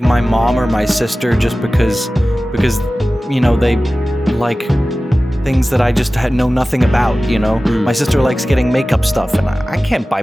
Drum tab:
CC |----------------|----------------|x---------------|
HH |xxxxxxxxxxxxxxxx|xxxxxxxxxxxxxxxx|xxxxxxxxxxxxxxxx|
SD |----o-------o---|----o-o-----o---|----o-------o---|
BD |o-----o-o-o-----|o-----o-o-o-----|o-----o-o-o-----|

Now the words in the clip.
my mom or my sister just because because you know they like things that I just had know nothing about. You know, Mm. my sister likes getting makeup stuff, and I, I can't buy